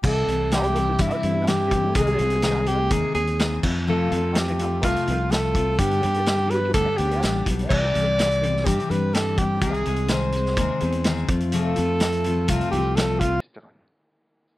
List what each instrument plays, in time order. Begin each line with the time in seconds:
0.03 fingered electric bass C2, steel-string acoustic guitar C3 E3 G3 C4 E4, tenor saxophone A4, kick, crash
0.26 fingered electric bass C2, steel-string acoustic guitar G3 C4 E4, closed hi-hat
0.51 steel-string acoustic guitar E3 G3 C4 E4, tenor saxophone G4, snare, closed hi-hat
0.63 closed hi-hat
0.75 steel-string acoustic guitar G3 C4 E4, closed hi-hat
0.98 fingered electric bass G2, steel-string acoustic guitar C3 E3 G3 C4 E4, tenor saxophone E4, kick, closed hi-hat
1.11 closed hi-hat
1.23 fingered electric bass G2, steel-string acoustic guitar G3 C4 E4, closed hi-hat
1.47 steel-string acoustic guitar E3 G3 C4 E4, tenor saxophone G4, snare, closed hi-hat
1.71 steel-string acoustic guitar G3 C4 E4, kick, closed hi-hat
1.95 fingered electric bass C2, steel-string acoustic guitar C3 D#3 G#3 C4 G#4, tenor saxophone G#4, kick, closed hi-hat
2.07 closed hi-hat
2.19 fingered electric bass C2, steel-string acoustic guitar G#3 C4 G#4, closed hi-hat
2.30 closed hi-hat
2.42 steel-string acoustic guitar D#3 G#3 C4 G#4, snare, closed hi-hat
2.66 steel-string acoustic guitar G#3 C4 G#4, tenor saxophone G4, closed hi-hat
2.90 fingered electric bass D#2, steel-string acoustic guitar C3 D#3 G#3 C4 G#4, tenor saxophone G#4, kick, closed hi-hat
3.14 fingered electric bass D#2, steel-string acoustic guitar G#3 C4 G#4, tenor saxophone G#4, closed hi-hat
3.27 closed hi-hat
3.39 steel-string acoustic guitar D#3 G#3 C4 G#4, snare, closed hi-hat
3.63 fingered electric bass F2, steel-string acoustic guitar F3 A3 C4 F4, kick, crash
3.87 steel-string acoustic guitar F2 C3 F3 A3 C4 F4, tenor saxophone A4
4.11 fingered electric bass F2, steel-string acoustic guitar F3 A3 C4 F4, closed hi-hat
4.34 steel-string acoustic guitar F3 A3 C4 F4, tenor saxophone G4, snare, closed hi-hat
4.48 closed hi-hat
4.58 steel-string acoustic guitar F3 A3 C4 F4, closed hi-hat
4.82 fingered electric bass C2, steel-string acoustic guitar F2 C3 F3 A3 C4 F4, tenor saxophone F4, kick, closed hi-hat
4.96 closed hi-hat
5.06 fingered electric bass C2, steel-string acoustic guitar F3 A3 C4 F4, closed hi-hat
5.30 steel-string acoustic guitar F3 A3 C4 F4, tenor saxophone A4, snare, closed hi-hat
5.55 steel-string acoustic guitar F3 A3 C4 F4, kick, closed hi-hat
5.79 fingered electric bass G2, steel-string acoustic guitar G2 D3 G3 B3 D4 G4, tenor saxophone G4, kick, closed hi-hat
5.91 closed hi-hat
6.02 fingered electric bass G2, steel-string acoustic guitar G3 B3 D4 G4, closed hi-hat
6.14 closed hi-hat
6.26 steel-string acoustic guitar G3 B3 D4 G4, snare, closed hi-hat
6.50 steel-string acoustic guitar G3 B3 D4 G4, tenor saxophone B4, closed hi-hat
6.74 fingered electric bass D2, steel-string acoustic guitar G2 D3 G3 B3 D4 G4, tenor saxophone A4, kick, closed hi-hat
6.97 fingered electric bass D2, steel-string acoustic guitar G3 B3 D4 G4, tenor saxophone G4, closed hi-hat
7.11 closed hi-hat
7.21 fingered electric bass A1, steel-string acoustic guitar G3 B3 D4 G4, snare, closed hi-hat
7.46 fingered electric bass B1, steel-string acoustic guitar G3 B3 D4 G4, kick, closed hi-hat
7.59 closed hi-hat
7.70 fingered electric bass C2, steel-string acoustic guitar C3 E3 G3 C4 G4, tenor saxophone D5, kick, crash
7.94 fingered electric bass C2, steel-string acoustic guitar G3 C4 G4, closed hi-hat
8.18 steel-string acoustic guitar E3 G3 C4 G4, snare, closed hi-hat
8.31 closed hi-hat
8.42 steel-string acoustic guitar G3 C4 G4, closed hi-hat
8.56 snare
8.65 fingered electric bass G2, steel-string acoustic guitar C3 E3 G3 C4 G4, tenor saxophone G4, kick, closed hi-hat
8.80 closed hi-hat
8.90 fingered electric bass G2, steel-string acoustic guitar G3 C4 G4, tenor saxophone B4, closed hi-hat
9.13 steel-string acoustic guitar E3 G3 C4 G4, tenor saxophone A4, snare, closed hi-hat
9.38 steel-string acoustic guitar G3 C4 G4, tenor saxophone G4, kick, closed hi-hat
9.61 fingered electric bass C2, steel-string acoustic guitar C3 D#3 G#3 C4 G#4, tenor saxophone G#4, kick, closed hi-hat
9.74 closed hi-hat
9.85 fingered electric bass C2, steel-string acoustic guitar G#3 C4 G#4, closed hi-hat
9.96 closed hi-hat
10.08 steel-string acoustic guitar D#3 G#3 C4 G#4, tenor saxophone C5, snare, closed hi-hat
10.32 steel-string acoustic guitar G#3 C4 G#4, closed hi-hat
10.46 snare
10.56 fingered electric bass D#2, steel-string acoustic guitar C3 D#3 G#3 C4 G#4, kick, closed hi-hat
10.80 fingered electric bass E2, steel-string acoustic guitar G#3 C4 G#4, closed hi-hat
10.92 closed hi-hat
11.04 steel-string acoustic guitar D#3 G#3 C4 G#4, snare, closed hi-hat
11.28 fingered electric bass F2, steel-string acoustic guitar F3 A3 C4 F4, kick, closed hi-hat
11.40 closed hi-hat
11.52 steel-string acoustic guitar F2 C3 F3 A3 C4 F4, tenor saxophone A4, closed hi-hat
11.76 fingered electric bass F2, steel-string acoustic guitar F3 A3 C4 F4, closed hi-hat
12.00 steel-string acoustic guitar F3 A3 C4 F4, snare, closed hi-hat
12.12 closed hi-hat
12.24 steel-string acoustic guitar F3 A3 C4 F4, closed hi-hat
12.48 fingered electric bass C2, steel-string acoustic guitar F2 C3 F3 A3 C4 F4, tenor saxophone F4, kick, closed hi-hat
12.61 closed hi-hat
12.71 fingered electric bass C2, steel-string acoustic guitar A3 C4 F4, tenor saxophone G4, closed hi-hat
12.76 steel-string acoustic guitar F3
12.96 steel-string acoustic guitar F3 A3 C4 F4, tenor saxophone A4, snare, closed hi-hat
13.20 steel-string acoustic guitar F3 A3 C4 F4, tenor saxophone F4, kick, closed hi-hat